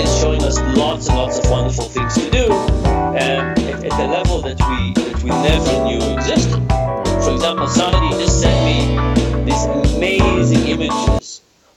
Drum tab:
CC |----------------|----------------|----------------|x---------------|
HH |x-x-x-x-x-x-x-o-|x-x-x-x-x-x-x-o-|x-x-x-x-xxx-x-o-|--x-x-x-x-x-x-o-|
SD |----o-------o---|----o-------o---|----o-------o---|----o-----o-o---|
BD |------o-o----o-o|o-------o-o----o|------o------o-o|o-------o-o----o|